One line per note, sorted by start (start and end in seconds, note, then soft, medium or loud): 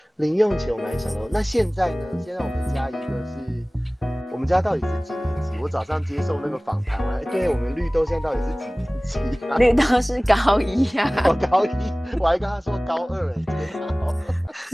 0.50 0.70 F1 loud
0.50 0.63 A#3 medium
0.50 0.63 G4 medium
0.50 0.63 G#4 medium
0.50 0.63 D#5 loud
0.78 1.23 A#3 medium
0.78 1.23 G4 medium
0.78 1.23 G#4 medium
0.78 1.23 D#5 medium
0.93 1.01 F1 loud
1.04 1.24 F1 medium
1.32 1.51 G#1 medium
1.58 1.87 G#1 medium
1.85 2.05 A#1 loud
1.85 2.19 A#3 medium
1.85 2.19 G4 medium
1.85 2.19 G#4 medium
1.85 2.20 D#5 medium
2.13 2.23 F2 medium
2.39 2.50 C#2 loud
2.39 2.84 B3 medium
2.39 2.84 E4 medium
2.39 2.84 F#4 medium
2.39 2.84 D#5 loud
2.55 2.63 D2 medium
2.66 2.86 C#2 loud
2.93 3.38 B3 medium
2.93 3.39 E4 medium
2.93 3.39 F#4 medium
2.93 3.39 D#5 medium
3.08 3.22 C#2 loud
3.20 3.40 D#2 medium
3.47 3.67 A#1 loud
3.74 3.94 B1 medium
4.01 4.21 B1 medium
4.01 4.35 B3 medium
4.01 4.36 E4 medium
4.01 4.36 F#4 medium
4.01 4.36 D#5 medium
4.44 4.52 D#2 medium
4.55 4.66 F2 medium
4.70 4.79 E2 medium
4.82 5.02 D#2 loud
4.82 4.95 G#3 medium
4.82 4.95 F4 medium
4.82 4.95 F#4 medium
4.82 4.95 C#5 loud
5.09 5.55 G#3 medium
5.09 5.55 F4 medium
5.09 5.55 F#4 medium
5.09 5.55 C#5 medium
5.24 5.33 D#2 medium
5.36 5.65 D#2 medium
5.63 5.83 F2 loud
5.91 6.10 F2 loud
6.18 6.37 F#2 medium
6.18 6.52 G#3 medium
6.18 6.52 F4 medium
6.18 6.52 F#4 medium
6.18 6.52 C#5 medium
6.45 6.56 D#3 medium
6.72 6.83 G#2 medium
6.87 6.96 A1 medium
6.99 7.19 G#1 loud
6.99 7.11 B3 medium
6.99 7.11 F#4 medium
6.99 7.11 A#4 medium
6.99 7.11 C#5 loud
7.25 7.71 B3 medium
7.25 7.71 F#4 medium
7.25 7.71 A#4 medium
7.25 7.33 C#5 medium
7.33 7.75 D#5 medium
7.41 7.50 G#1 medium
7.53 7.72 A#1 medium
7.80 7.99 F1 loud
7.80 8.05 B5 medium
8.07 8.26 F#1 medium
8.07 8.32 A#5 medium
8.33 8.54 F#1 medium
8.33 8.67 B3 medium
8.33 8.68 F#4 medium
8.33 8.68 A#4 medium
8.33 8.68 C#5 medium
8.33 8.59 G#5 medium
8.61 8.86 D#5 medium
8.77 8.85 B1 loud
8.88 8.99 G1 medium
8.88 9.13 C#5 medium
9.03 9.12 F#1 medium
9.14 9.35 F1 loud
9.14 9.27 A#3 medium
9.14 9.27 G4 medium
9.14 9.27 G#4 medium
9.14 9.27 D#5 medium
9.41 9.87 A#3 medium
9.41 9.87 G4 medium
9.41 9.87 G#4 medium
9.41 9.88 D#5 medium
9.58 9.66 F1 loud
9.69 9.89 F1 loud
9.96 10.16 G#1 loud
10.24 10.52 G#1 medium
10.49 10.70 A#1 medium
10.49 10.84 A#3 medium
10.49 10.84 G4 medium
10.49 10.84 G#4 medium
10.49 10.84 D#5 medium
10.77 10.88 F2 loud
11.04 11.15 C#2 loud
11.04 11.48 B3 medium
11.04 11.49 E4 medium
11.04 11.49 F#4 medium
11.04 11.49 D#5 medium
11.20 11.28 D2 medium
11.31 11.50 C#2 loud
11.58 12.03 B3 medium
11.58 12.04 E4 medium
11.58 12.04 F#4 medium
11.58 12.04 D#5 medium
11.73 11.87 C#2 loud
11.85 12.04 D#2 medium
12.12 12.32 A#1 loud
12.40 12.59 B1 medium
12.66 12.86 B1 medium
12.66 13.00 B3 medium
12.66 13.00 E4 medium
12.66 13.01 F#4 medium
12.66 13.01 D#5 medium
13.09 13.17 D#2 medium
13.21 13.31 F2 medium
13.36 13.44 E2 medium
13.47 13.67 D#2 loud
13.47 13.60 G#3 medium
13.47 13.60 F4 medium
13.47 13.60 F#4 medium
13.47 13.60 C#5 medium
13.74 14.19 G#3 medium
13.74 14.20 F4 medium
13.74 14.20 F#4 medium
13.74 14.20 C#5 medium
13.90 13.98 D#2 medium
14.02 14.21 D#2 medium
14.29 14.47 F2 loud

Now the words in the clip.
零用钱我蛮想到，那现在呢？现在我们家一个是。我们家到底是几年级？我早上接受那个访谈，我还对我们绿豆现在到底是几年级？绿豆是高一呀，我高一，我还跟他说高二哎，天哪，好，